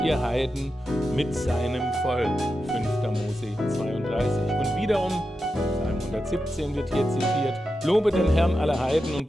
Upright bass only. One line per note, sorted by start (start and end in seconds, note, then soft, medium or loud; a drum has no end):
0.09 1.27 B1 medium
1.31 1.45 D#2 medium
1.45 2.63 E2 medium
2.66 muted upright bass stroke soft
2.81 4.14 A1 medium
4.18 5.35 G#1 medium
5.40 muted upright bass stroke soft
5.54 6.87 E1 medium
6.90 8.08 A1 medium
8.10 8.26 D2 medium
8.26 9.20 D#2 medium